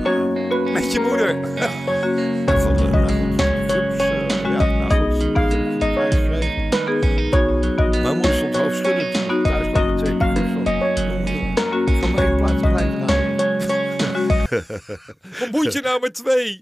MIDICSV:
0, 0, Header, 1, 7, 480
1, 0, Start_track
1, 0, Tempo, 606061
1, 46, Time_signature, 4, 2, 24, 8
1, 11452, End_track
2, 0, Start_track
2, 0, Title_t, "Steel pan"
2, 0, Program_c, 0, 114
2, 46, Note_on_c, 0, 73, 99
2, 218, Note_off_c, 0, 73, 0
2, 406, Note_on_c, 0, 71, 76
2, 492, Note_off_c, 0, 71, 0
2, 765, Note_on_c, 0, 70, 80
2, 851, Note_off_c, 0, 70, 0
2, 885, Note_on_c, 0, 73, 71
2, 971, Note_off_c, 0, 73, 0
2, 1485, Note_on_c, 0, 73, 75
2, 1824, Note_off_c, 0, 73, 0
2, 1966, Note_on_c, 0, 73, 104
2, 2138, Note_off_c, 0, 73, 0
2, 2326, Note_on_c, 0, 75, 73
2, 2412, Note_off_c, 0, 75, 0
2, 2685, Note_on_c, 0, 73, 85
2, 2772, Note_off_c, 0, 73, 0
2, 2926, Note_on_c, 0, 73, 79
2, 3012, Note_off_c, 0, 73, 0
2, 3166, Note_on_c, 0, 73, 78
2, 3252, Note_off_c, 0, 73, 0
2, 3645, Note_on_c, 0, 75, 81
2, 3731, Note_off_c, 0, 75, 0
2, 3886, Note_on_c, 0, 75, 107
2, 4058, Note_off_c, 0, 75, 0
2, 4246, Note_on_c, 0, 77, 78
2, 4332, Note_off_c, 0, 77, 0
2, 4607, Note_on_c, 0, 75, 87
2, 4692, Note_off_c, 0, 75, 0
2, 4725, Note_on_c, 0, 73, 75
2, 4811, Note_off_c, 0, 73, 0
2, 5327, Note_on_c, 0, 71, 78
2, 5665, Note_off_c, 0, 71, 0
2, 5805, Note_on_c, 0, 73, 104
2, 5977, Note_off_c, 0, 73, 0
2, 6166, Note_on_c, 0, 75, 76
2, 6252, Note_off_c, 0, 75, 0
2, 6526, Note_on_c, 0, 73, 85
2, 6612, Note_off_c, 0, 73, 0
2, 6766, Note_on_c, 0, 73, 78
2, 6852, Note_off_c, 0, 73, 0
2, 7006, Note_on_c, 0, 73, 78
2, 7092, Note_off_c, 0, 73, 0
2, 7486, Note_on_c, 0, 75, 84
2, 7572, Note_off_c, 0, 75, 0
2, 7726, Note_on_c, 0, 75, 105
2, 7898, Note_off_c, 0, 75, 0
2, 8086, Note_on_c, 0, 77, 79
2, 8172, Note_off_c, 0, 77, 0
2, 8445, Note_on_c, 0, 75, 84
2, 8531, Note_off_c, 0, 75, 0
2, 8565, Note_on_c, 0, 73, 74
2, 8651, Note_off_c, 0, 73, 0
2, 9166, Note_on_c, 0, 70, 81
2, 9504, Note_off_c, 0, 70, 0
2, 9646, Note_on_c, 0, 73, 102
2, 9818, Note_off_c, 0, 73, 0
2, 10006, Note_on_c, 0, 75, 72
2, 10092, Note_off_c, 0, 75, 0
2, 10366, Note_on_c, 0, 73, 87
2, 10452, Note_off_c, 0, 73, 0
2, 10605, Note_on_c, 0, 73, 79
2, 10691, Note_off_c, 0, 73, 0
2, 10846, Note_on_c, 0, 73, 81
2, 10932, Note_off_c, 0, 73, 0
2, 11325, Note_on_c, 0, 75, 81
2, 11411, Note_off_c, 0, 75, 0
2, 11452, End_track
3, 0, Start_track
3, 0, Title_t, "Marimba"
3, 0, Program_c, 1, 12
3, 42, Note_on_c, 1, 58, 89
3, 45, Note_on_c, 1, 61, 86
3, 47, Note_on_c, 1, 66, 100
3, 204, Note_off_c, 1, 58, 0
3, 206, Note_off_c, 1, 61, 0
3, 207, Note_off_c, 1, 66, 0
3, 402, Note_on_c, 1, 58, 74
3, 405, Note_on_c, 1, 61, 69
3, 407, Note_on_c, 1, 66, 87
3, 564, Note_off_c, 1, 58, 0
3, 565, Note_off_c, 1, 61, 0
3, 567, Note_off_c, 1, 66, 0
3, 1604, Note_on_c, 1, 58, 73
3, 1606, Note_on_c, 1, 61, 68
3, 1608, Note_on_c, 1, 66, 87
3, 1765, Note_off_c, 1, 58, 0
3, 1766, Note_off_c, 1, 61, 0
3, 1767, Note_off_c, 1, 66, 0
3, 1962, Note_on_c, 1, 56, 92
3, 1965, Note_on_c, 1, 61, 86
3, 1967, Note_on_c, 1, 66, 100
3, 2124, Note_off_c, 1, 56, 0
3, 2125, Note_off_c, 1, 61, 0
3, 2127, Note_off_c, 1, 66, 0
3, 2323, Note_on_c, 1, 56, 77
3, 2325, Note_on_c, 1, 61, 74
3, 2328, Note_on_c, 1, 66, 86
3, 2485, Note_off_c, 1, 56, 0
3, 2486, Note_off_c, 1, 61, 0
3, 2487, Note_off_c, 1, 66, 0
3, 3523, Note_on_c, 1, 56, 82
3, 3525, Note_on_c, 1, 61, 73
3, 3528, Note_on_c, 1, 66, 87
3, 3685, Note_off_c, 1, 56, 0
3, 3686, Note_off_c, 1, 61, 0
3, 3687, Note_off_c, 1, 66, 0
3, 3883, Note_on_c, 1, 59, 97
3, 3885, Note_on_c, 1, 63, 86
3, 3888, Note_on_c, 1, 68, 106
3, 4044, Note_off_c, 1, 59, 0
3, 4046, Note_off_c, 1, 63, 0
3, 4047, Note_off_c, 1, 68, 0
3, 4242, Note_on_c, 1, 59, 82
3, 4245, Note_on_c, 1, 63, 72
3, 4247, Note_on_c, 1, 68, 88
3, 4404, Note_off_c, 1, 59, 0
3, 4405, Note_off_c, 1, 63, 0
3, 4407, Note_off_c, 1, 68, 0
3, 5442, Note_on_c, 1, 59, 81
3, 5445, Note_on_c, 1, 63, 75
3, 5447, Note_on_c, 1, 68, 96
3, 5604, Note_off_c, 1, 59, 0
3, 5605, Note_off_c, 1, 63, 0
3, 5607, Note_off_c, 1, 68, 0
3, 5803, Note_on_c, 1, 59, 98
3, 5805, Note_on_c, 1, 63, 88
3, 5807, Note_on_c, 1, 66, 103
3, 5964, Note_off_c, 1, 59, 0
3, 5966, Note_off_c, 1, 63, 0
3, 5967, Note_off_c, 1, 66, 0
3, 6163, Note_on_c, 1, 59, 81
3, 6165, Note_on_c, 1, 63, 71
3, 6167, Note_on_c, 1, 66, 88
3, 6325, Note_off_c, 1, 59, 0
3, 6326, Note_off_c, 1, 63, 0
3, 6327, Note_off_c, 1, 66, 0
3, 7363, Note_on_c, 1, 59, 82
3, 7365, Note_on_c, 1, 63, 76
3, 7367, Note_on_c, 1, 66, 95
3, 7524, Note_off_c, 1, 59, 0
3, 7526, Note_off_c, 1, 63, 0
3, 7527, Note_off_c, 1, 66, 0
3, 7724, Note_on_c, 1, 58, 96
3, 7726, Note_on_c, 1, 61, 84
3, 7729, Note_on_c, 1, 66, 106
3, 7885, Note_off_c, 1, 58, 0
3, 7886, Note_off_c, 1, 61, 0
3, 7888, Note_off_c, 1, 66, 0
3, 8083, Note_on_c, 1, 58, 79
3, 8086, Note_on_c, 1, 61, 75
3, 8088, Note_on_c, 1, 66, 86
3, 8245, Note_off_c, 1, 58, 0
3, 8246, Note_off_c, 1, 61, 0
3, 8247, Note_off_c, 1, 66, 0
3, 9284, Note_on_c, 1, 58, 81
3, 9287, Note_on_c, 1, 61, 74
3, 9289, Note_on_c, 1, 66, 86
3, 9445, Note_off_c, 1, 58, 0
3, 9447, Note_off_c, 1, 61, 0
3, 9448, Note_off_c, 1, 66, 0
3, 9644, Note_on_c, 1, 56, 93
3, 9646, Note_on_c, 1, 61, 86
3, 9648, Note_on_c, 1, 66, 106
3, 9805, Note_off_c, 1, 56, 0
3, 9806, Note_off_c, 1, 61, 0
3, 9807, Note_off_c, 1, 66, 0
3, 10004, Note_on_c, 1, 56, 79
3, 10006, Note_on_c, 1, 61, 72
3, 10009, Note_on_c, 1, 66, 84
3, 10165, Note_off_c, 1, 56, 0
3, 10166, Note_off_c, 1, 61, 0
3, 10168, Note_off_c, 1, 66, 0
3, 11203, Note_on_c, 1, 56, 83
3, 11205, Note_on_c, 1, 61, 72
3, 11208, Note_on_c, 1, 66, 89
3, 11365, Note_off_c, 1, 56, 0
3, 11366, Note_off_c, 1, 61, 0
3, 11367, Note_off_c, 1, 66, 0
3, 11452, End_track
4, 0, Start_track
4, 0, Title_t, "Clean electric guitar"
4, 0, Program_c, 2, 27
4, 0, Note_on_c, 2, 54, 65
4, 0, Note_on_c, 2, 59, 61
4, 0, Note_on_c, 2, 63, 70
4, 47, Note_on_c, 2, 42, 88
4, 94, Note_off_c, 2, 59, 0
4, 94, Note_off_c, 2, 63, 0
4, 287, Note_on_c, 2, 58, 62
4, 527, Note_on_c, 2, 61, 66
4, 757, Note_off_c, 2, 58, 0
4, 766, Note_on_c, 2, 58, 57
4, 1006, Note_on_c, 2, 49, 66
4, 1243, Note_off_c, 2, 61, 0
4, 1246, Note_on_c, 2, 61, 72
4, 1483, Note_off_c, 2, 54, 0
4, 1486, Note_on_c, 2, 54, 63
4, 1716, Note_off_c, 2, 58, 0
4, 1726, Note_on_c, 2, 58, 59
4, 1956, Note_off_c, 2, 49, 0
4, 1966, Note_on_c, 2, 49, 86
4, 1967, Note_off_c, 2, 42, 0
4, 2014, Note_off_c, 2, 58, 0
4, 2204, Note_off_c, 2, 54, 0
4, 2207, Note_on_c, 2, 54, 63
4, 2446, Note_on_c, 2, 56, 65
4, 2683, Note_off_c, 2, 61, 0
4, 2686, Note_on_c, 2, 61, 68
4, 2916, Note_off_c, 2, 54, 0
4, 2926, Note_on_c, 2, 54, 63
4, 3156, Note_off_c, 2, 61, 0
4, 3166, Note_on_c, 2, 61, 75
4, 3396, Note_off_c, 2, 54, 0
4, 3406, Note_on_c, 2, 54, 66
4, 3636, Note_off_c, 2, 61, 0
4, 3646, Note_on_c, 2, 61, 69
4, 3886, Note_off_c, 2, 49, 0
4, 3934, Note_off_c, 2, 54, 0
4, 3934, Note_off_c, 2, 61, 0
4, 4125, Note_on_c, 2, 51, 63
4, 4362, Note_off_c, 2, 56, 0
4, 4365, Note_on_c, 2, 56, 64
4, 4605, Note_on_c, 2, 63, 71
4, 4843, Note_off_c, 2, 51, 0
4, 4846, Note_on_c, 2, 51, 66
4, 5082, Note_off_c, 2, 63, 0
4, 5085, Note_on_c, 2, 63, 77
4, 5322, Note_off_c, 2, 51, 0
4, 5326, Note_on_c, 2, 51, 68
4, 5562, Note_off_c, 2, 63, 0
4, 5566, Note_on_c, 2, 61, 67
4, 5685, Note_off_c, 2, 61, 0
4, 5685, Note_on_c, 2, 63, 63
4, 5853, Note_off_c, 2, 63, 0
4, 5854, Note_off_c, 2, 56, 0
4, 6042, Note_off_c, 2, 51, 0
4, 6045, Note_on_c, 2, 54, 63
4, 6285, Note_on_c, 2, 59, 68
4, 6526, Note_on_c, 2, 63, 70
4, 6763, Note_off_c, 2, 54, 0
4, 6766, Note_on_c, 2, 54, 69
4, 7003, Note_off_c, 2, 63, 0
4, 7007, Note_on_c, 2, 61, 75
4, 7126, Note_off_c, 2, 61, 0
4, 7126, Note_on_c, 2, 63, 61
4, 7243, Note_off_c, 2, 54, 0
4, 7246, Note_on_c, 2, 54, 64
4, 7477, Note_off_c, 2, 63, 0
4, 7486, Note_on_c, 2, 63, 69
4, 7726, Note_on_c, 2, 42, 93
4, 7774, Note_off_c, 2, 59, 0
4, 7774, Note_off_c, 2, 63, 0
4, 7963, Note_off_c, 2, 54, 0
4, 7966, Note_on_c, 2, 54, 64
4, 8206, Note_on_c, 2, 58, 65
4, 8446, Note_on_c, 2, 61, 67
4, 8682, Note_off_c, 2, 54, 0
4, 8685, Note_on_c, 2, 54, 66
4, 8922, Note_off_c, 2, 61, 0
4, 8926, Note_on_c, 2, 61, 74
4, 9162, Note_off_c, 2, 54, 0
4, 9165, Note_on_c, 2, 54, 63
4, 9402, Note_off_c, 2, 61, 0
4, 9405, Note_on_c, 2, 61, 69
4, 9645, Note_on_c, 2, 49, 89
4, 9646, Note_off_c, 2, 42, 0
4, 9694, Note_off_c, 2, 58, 0
4, 9882, Note_off_c, 2, 54, 0
4, 9885, Note_on_c, 2, 54, 61
4, 10125, Note_on_c, 2, 56, 63
4, 10362, Note_off_c, 2, 61, 0
4, 10365, Note_on_c, 2, 61, 65
4, 10595, Note_off_c, 2, 54, 0
4, 10604, Note_on_c, 2, 54, 65
4, 10836, Note_off_c, 2, 61, 0
4, 10845, Note_on_c, 2, 61, 74
4, 11076, Note_off_c, 2, 54, 0
4, 11085, Note_on_c, 2, 54, 64
4, 11315, Note_off_c, 2, 61, 0
4, 11325, Note_on_c, 2, 61, 70
4, 11452, Note_off_c, 2, 49, 0
4, 11452, Note_off_c, 2, 54, 0
4, 11452, Note_off_c, 2, 56, 0
4, 11452, Note_off_c, 2, 61, 0
4, 11452, End_track
5, 0, Start_track
5, 0, Title_t, "Sub bass"
5, 0, Program_c, 3, 38
5, 1965, Note_on_c, 3, 37, 112
5, 2254, Note_off_c, 3, 37, 0
5, 2326, Note_on_c, 3, 35, 89
5, 2518, Note_off_c, 3, 35, 0
5, 2685, Note_on_c, 3, 37, 98
5, 2782, Note_off_c, 3, 37, 0
5, 3645, Note_on_c, 3, 34, 94
5, 3838, Note_off_c, 3, 34, 0
5, 3885, Note_on_c, 3, 35, 106
5, 4174, Note_off_c, 3, 35, 0
5, 4246, Note_on_c, 3, 34, 100
5, 4438, Note_off_c, 3, 34, 0
5, 4605, Note_on_c, 3, 32, 97
5, 4701, Note_off_c, 3, 32, 0
5, 4847, Note_on_c, 3, 34, 102
5, 5135, Note_off_c, 3, 34, 0
5, 5205, Note_on_c, 3, 32, 84
5, 5302, Note_off_c, 3, 32, 0
5, 5565, Note_on_c, 3, 34, 97
5, 5758, Note_off_c, 3, 34, 0
5, 5805, Note_on_c, 3, 35, 99
5, 6094, Note_off_c, 3, 35, 0
5, 6166, Note_on_c, 3, 34, 95
5, 6358, Note_off_c, 3, 34, 0
5, 6526, Note_on_c, 3, 35, 96
5, 6622, Note_off_c, 3, 35, 0
5, 7486, Note_on_c, 3, 29, 86
5, 7678, Note_off_c, 3, 29, 0
5, 7725, Note_on_c, 3, 30, 115
5, 8014, Note_off_c, 3, 30, 0
5, 8086, Note_on_c, 3, 30, 94
5, 8278, Note_off_c, 3, 30, 0
5, 8445, Note_on_c, 3, 29, 97
5, 8542, Note_off_c, 3, 29, 0
5, 8686, Note_on_c, 3, 30, 99
5, 8974, Note_off_c, 3, 30, 0
5, 9045, Note_on_c, 3, 29, 87
5, 9142, Note_off_c, 3, 29, 0
5, 9406, Note_on_c, 3, 35, 98
5, 9598, Note_off_c, 3, 35, 0
5, 9646, Note_on_c, 3, 37, 112
5, 9934, Note_off_c, 3, 37, 0
5, 10006, Note_on_c, 3, 35, 92
5, 10198, Note_off_c, 3, 35, 0
5, 10366, Note_on_c, 3, 37, 96
5, 10462, Note_off_c, 3, 37, 0
5, 11325, Note_on_c, 3, 34, 92
5, 11452, Note_off_c, 3, 34, 0
5, 11452, End_track
6, 0, Start_track
6, 0, Title_t, "Impact"
6, 0, Program_c, 4, 103
6, 1966, Note_on_c, 4, 60, 88
6, 3886, Note_off_c, 4, 60, 0
6, 11452, End_track
7, 0, Start_track
7, 0, Title_t, "Drums"
7, 1965, Note_on_c, 9, 36, 127
7, 1966, Note_on_c, 9, 42, 79
7, 2044, Note_off_c, 9, 36, 0
7, 2045, Note_off_c, 9, 42, 0
7, 2204, Note_on_c, 9, 42, 56
7, 2283, Note_off_c, 9, 42, 0
7, 2326, Note_on_c, 9, 36, 91
7, 2405, Note_off_c, 9, 36, 0
7, 2445, Note_on_c, 9, 42, 80
7, 2524, Note_off_c, 9, 42, 0
7, 2684, Note_on_c, 9, 42, 52
7, 2685, Note_on_c, 9, 38, 116
7, 2763, Note_off_c, 9, 42, 0
7, 2764, Note_off_c, 9, 38, 0
7, 2926, Note_on_c, 9, 42, 86
7, 3006, Note_off_c, 9, 42, 0
7, 3166, Note_on_c, 9, 42, 60
7, 3245, Note_off_c, 9, 42, 0
7, 3403, Note_on_c, 9, 42, 76
7, 3405, Note_on_c, 9, 38, 121
7, 3483, Note_off_c, 9, 42, 0
7, 3485, Note_off_c, 9, 38, 0
7, 3645, Note_on_c, 9, 36, 92
7, 3645, Note_on_c, 9, 42, 60
7, 3724, Note_off_c, 9, 36, 0
7, 3725, Note_off_c, 9, 42, 0
7, 3885, Note_on_c, 9, 36, 127
7, 3886, Note_on_c, 9, 42, 82
7, 3964, Note_off_c, 9, 36, 0
7, 3965, Note_off_c, 9, 42, 0
7, 4124, Note_on_c, 9, 42, 57
7, 4203, Note_off_c, 9, 42, 0
7, 4246, Note_on_c, 9, 36, 90
7, 4325, Note_off_c, 9, 36, 0
7, 4364, Note_on_c, 9, 42, 78
7, 4444, Note_off_c, 9, 42, 0
7, 4603, Note_on_c, 9, 42, 50
7, 4682, Note_off_c, 9, 42, 0
7, 4846, Note_on_c, 9, 42, 86
7, 4847, Note_on_c, 9, 36, 108
7, 4925, Note_off_c, 9, 42, 0
7, 4926, Note_off_c, 9, 36, 0
7, 5085, Note_on_c, 9, 42, 60
7, 5164, Note_off_c, 9, 42, 0
7, 5324, Note_on_c, 9, 42, 75
7, 5326, Note_on_c, 9, 38, 121
7, 5403, Note_off_c, 9, 42, 0
7, 5405, Note_off_c, 9, 38, 0
7, 5565, Note_on_c, 9, 36, 95
7, 5565, Note_on_c, 9, 42, 59
7, 5644, Note_off_c, 9, 42, 0
7, 5645, Note_off_c, 9, 36, 0
7, 5805, Note_on_c, 9, 36, 127
7, 5805, Note_on_c, 9, 42, 81
7, 5884, Note_off_c, 9, 36, 0
7, 5884, Note_off_c, 9, 42, 0
7, 6044, Note_on_c, 9, 42, 58
7, 6123, Note_off_c, 9, 42, 0
7, 6166, Note_on_c, 9, 36, 91
7, 6245, Note_off_c, 9, 36, 0
7, 6284, Note_on_c, 9, 42, 75
7, 6363, Note_off_c, 9, 42, 0
7, 6523, Note_on_c, 9, 42, 53
7, 6524, Note_on_c, 9, 38, 117
7, 6602, Note_off_c, 9, 42, 0
7, 6603, Note_off_c, 9, 38, 0
7, 6766, Note_on_c, 9, 42, 90
7, 6845, Note_off_c, 9, 42, 0
7, 7005, Note_on_c, 9, 42, 59
7, 7084, Note_off_c, 9, 42, 0
7, 7243, Note_on_c, 9, 42, 70
7, 7245, Note_on_c, 9, 38, 126
7, 7322, Note_off_c, 9, 42, 0
7, 7324, Note_off_c, 9, 38, 0
7, 7485, Note_on_c, 9, 42, 62
7, 7486, Note_on_c, 9, 36, 98
7, 7565, Note_off_c, 9, 36, 0
7, 7565, Note_off_c, 9, 42, 0
7, 7725, Note_on_c, 9, 36, 122
7, 7726, Note_on_c, 9, 42, 82
7, 7805, Note_off_c, 9, 36, 0
7, 7805, Note_off_c, 9, 42, 0
7, 7965, Note_on_c, 9, 42, 58
7, 8044, Note_off_c, 9, 42, 0
7, 8086, Note_on_c, 9, 36, 90
7, 8165, Note_off_c, 9, 36, 0
7, 8205, Note_on_c, 9, 42, 73
7, 8206, Note_on_c, 9, 37, 70
7, 8284, Note_off_c, 9, 42, 0
7, 8285, Note_off_c, 9, 37, 0
7, 8444, Note_on_c, 9, 42, 52
7, 8523, Note_off_c, 9, 42, 0
7, 8687, Note_on_c, 9, 42, 91
7, 8766, Note_off_c, 9, 42, 0
7, 8927, Note_on_c, 9, 42, 59
7, 9006, Note_off_c, 9, 42, 0
7, 9164, Note_on_c, 9, 42, 74
7, 9166, Note_on_c, 9, 37, 110
7, 9166, Note_on_c, 9, 38, 127
7, 9243, Note_off_c, 9, 42, 0
7, 9245, Note_off_c, 9, 37, 0
7, 9245, Note_off_c, 9, 38, 0
7, 9406, Note_on_c, 9, 36, 94
7, 9406, Note_on_c, 9, 42, 61
7, 9485, Note_off_c, 9, 36, 0
7, 9485, Note_off_c, 9, 42, 0
7, 9525, Note_on_c, 9, 38, 65
7, 9604, Note_off_c, 9, 38, 0
7, 9645, Note_on_c, 9, 36, 127
7, 9646, Note_on_c, 9, 42, 77
7, 9725, Note_off_c, 9, 36, 0
7, 9725, Note_off_c, 9, 42, 0
7, 9884, Note_on_c, 9, 42, 55
7, 9963, Note_off_c, 9, 42, 0
7, 10006, Note_on_c, 9, 36, 91
7, 10085, Note_off_c, 9, 36, 0
7, 10124, Note_on_c, 9, 42, 78
7, 10203, Note_off_c, 9, 42, 0
7, 10363, Note_on_c, 9, 42, 50
7, 10364, Note_on_c, 9, 38, 118
7, 10442, Note_off_c, 9, 42, 0
7, 10443, Note_off_c, 9, 38, 0
7, 10606, Note_on_c, 9, 42, 91
7, 10686, Note_off_c, 9, 42, 0
7, 10845, Note_on_c, 9, 42, 62
7, 10925, Note_off_c, 9, 42, 0
7, 11083, Note_on_c, 9, 42, 71
7, 11085, Note_on_c, 9, 38, 125
7, 11162, Note_off_c, 9, 42, 0
7, 11164, Note_off_c, 9, 38, 0
7, 11325, Note_on_c, 9, 36, 100
7, 11326, Note_on_c, 9, 42, 63
7, 11405, Note_off_c, 9, 36, 0
7, 11405, Note_off_c, 9, 42, 0
7, 11452, End_track
0, 0, End_of_file